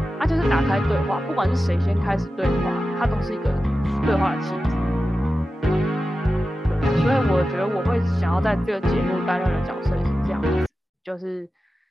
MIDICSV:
0, 0, Header, 1, 3, 480
1, 0, Start_track
1, 0, Tempo, 800000
1, 1466, Time_signature, 4, 2, 24, 8
1, 6397, End_track
2, 0, Start_track
2, 0, Title_t, "Electric grand piano"
2, 0, Program_c, 0, 2
2, 0, Control_c, 0, 64, 127
2, 0, Note_on_c, 0, 51, 72
2, 0, Note_on_c, 0, 56, 68
2, 0, Note_on_c, 0, 60, 71
2, 0, Note_on_c, 0, 66, 83
2, 214, Note_off_c, 0, 51, 0
2, 217, Note_off_c, 0, 56, 0
2, 220, Note_off_c, 0, 60, 0
2, 223, Note_off_c, 0, 66, 0
2, 255, Note_on_c, 0, 49, 90
2, 261, Note_on_c, 0, 58, 81
2, 265, Note_on_c, 0, 60, 83
2, 272, Note_on_c, 0, 68, 100
2, 274, Control_c, 0, 64, 0
2, 390, Control_c, 0, 64, 127
2, 1413, Note_off_c, 0, 49, 0
2, 1416, Note_off_c, 0, 58, 0
2, 1418, Note_off_c, 0, 60, 0
2, 1422, Note_off_c, 0, 68, 0
2, 1454, Note_on_c, 0, 53, 75
2, 1460, Note_on_c, 0, 58, 70
2, 1467, Note_on_c, 0, 60, 70
2, 1472, Note_on_c, 0, 68, 85
2, 1474, Control_c, 0, 64, 0
2, 1567, Control_c, 0, 64, 127
2, 2373, Note_off_c, 0, 53, 0
2, 2376, Note_off_c, 0, 58, 0
2, 2379, Note_off_c, 0, 60, 0
2, 2382, Note_off_c, 0, 68, 0
2, 2416, Note_on_c, 0, 51, 78
2, 2421, Note_on_c, 0, 58, 68
2, 2428, Note_on_c, 0, 61, 66
2, 2433, Control_c, 0, 64, 0
2, 2435, Note_on_c, 0, 66, 85
2, 2532, Control_c, 0, 64, 127
2, 3334, Note_off_c, 0, 51, 0
2, 3336, Note_off_c, 0, 58, 0
2, 3340, Note_off_c, 0, 61, 0
2, 3343, Note_off_c, 0, 66, 0
2, 3375, Note_on_c, 0, 51, 78
2, 3382, Note_on_c, 0, 56, 68
2, 3387, Note_on_c, 0, 60, 65
2, 3394, Control_c, 0, 64, 0
2, 3394, Note_on_c, 0, 66, 81
2, 3505, Control_c, 0, 64, 127
2, 4053, Note_off_c, 0, 51, 0
2, 4057, Note_off_c, 0, 56, 0
2, 4059, Note_off_c, 0, 60, 0
2, 4063, Note_off_c, 0, 66, 0
2, 4095, Note_on_c, 0, 49, 92
2, 4103, Note_on_c, 0, 58, 81
2, 4109, Note_on_c, 0, 60, 81
2, 4114, Control_c, 0, 64, 0
2, 4114, Note_on_c, 0, 68, 104
2, 4229, Control_c, 0, 64, 127
2, 5253, Note_off_c, 0, 49, 0
2, 5257, Note_off_c, 0, 58, 0
2, 5260, Note_off_c, 0, 60, 0
2, 5263, Note_off_c, 0, 68, 0
2, 5298, Note_on_c, 0, 53, 77
2, 5305, Note_on_c, 0, 58, 71
2, 5310, Note_on_c, 0, 60, 66
2, 5313, Control_c, 0, 64, 0
2, 5315, Note_on_c, 0, 68, 82
2, 5408, Control_c, 0, 64, 127
2, 6215, Note_off_c, 0, 53, 0
2, 6218, Note_off_c, 0, 58, 0
2, 6221, Note_off_c, 0, 60, 0
2, 6223, Note_off_c, 0, 68, 0
2, 6257, Note_on_c, 0, 51, 80
2, 6264, Note_on_c, 0, 58, 71
2, 6269, Note_on_c, 0, 61, 68
2, 6273, Control_c, 0, 64, 0
2, 6275, Note_on_c, 0, 66, 83
2, 6364, Control_c, 0, 64, 127
2, 6397, Note_off_c, 0, 51, 0
2, 6397, Note_off_c, 0, 58, 0
2, 6397, Note_off_c, 0, 61, 0
2, 6397, Note_off_c, 0, 66, 0
2, 6397, End_track
3, 0, Start_track
3, 0, Title_t, "Slap bass"
3, 0, Program_c, 1, 36
3, 149, Note_on_c, 1, 32, 80
3, 247, Note_off_c, 1, 32, 0
3, 265, Note_on_c, 1, 34, 92
3, 367, Note_off_c, 1, 34, 0
3, 386, Note_on_c, 1, 44, 83
3, 485, Note_off_c, 1, 44, 0
3, 505, Note_on_c, 1, 39, 82
3, 607, Note_off_c, 1, 39, 0
3, 866, Note_on_c, 1, 41, 104
3, 1225, Note_off_c, 1, 41, 0
3, 1225, Note_on_c, 1, 34, 99
3, 1327, Note_off_c, 1, 34, 0
3, 1466, Note_on_c, 1, 30, 98
3, 1568, Note_off_c, 1, 30, 0
3, 1827, Note_on_c, 1, 30, 83
3, 1926, Note_off_c, 1, 30, 0
3, 2069, Note_on_c, 1, 30, 78
3, 2167, Note_off_c, 1, 30, 0
3, 2184, Note_on_c, 1, 37, 90
3, 2286, Note_off_c, 1, 37, 0
3, 2308, Note_on_c, 1, 37, 85
3, 2406, Note_off_c, 1, 37, 0
3, 2426, Note_on_c, 1, 39, 86
3, 2527, Note_off_c, 1, 39, 0
3, 2786, Note_on_c, 1, 34, 102
3, 3146, Note_off_c, 1, 34, 0
3, 3146, Note_on_c, 1, 39, 98
3, 3248, Note_off_c, 1, 39, 0
3, 3384, Note_on_c, 1, 32, 98
3, 3487, Note_off_c, 1, 32, 0
3, 3749, Note_on_c, 1, 32, 76
3, 3847, Note_off_c, 1, 32, 0
3, 3988, Note_on_c, 1, 32, 81
3, 4086, Note_off_c, 1, 32, 0
3, 4106, Note_on_c, 1, 34, 94
3, 4208, Note_off_c, 1, 34, 0
3, 4229, Note_on_c, 1, 44, 89
3, 4326, Note_off_c, 1, 44, 0
3, 4347, Note_on_c, 1, 39, 87
3, 4448, Note_off_c, 1, 39, 0
3, 4711, Note_on_c, 1, 41, 102
3, 5068, Note_off_c, 1, 41, 0
3, 5068, Note_on_c, 1, 34, 101
3, 5168, Note_off_c, 1, 34, 0
3, 5309, Note_on_c, 1, 30, 99
3, 5409, Note_off_c, 1, 30, 0
3, 5672, Note_on_c, 1, 30, 82
3, 5768, Note_off_c, 1, 30, 0
3, 5911, Note_on_c, 1, 30, 84
3, 6008, Note_off_c, 1, 30, 0
3, 6028, Note_on_c, 1, 37, 95
3, 6129, Note_off_c, 1, 37, 0
3, 6150, Note_on_c, 1, 37, 88
3, 6247, Note_off_c, 1, 37, 0
3, 6269, Note_on_c, 1, 39, 85
3, 6397, Note_off_c, 1, 39, 0
3, 6397, End_track
0, 0, End_of_file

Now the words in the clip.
啊，就是打开对话，不管是谁先开始对话，它都是一个对话的契机。对，所以嗯我觉得我会想要在这个节目担任的角色也是这样子，就是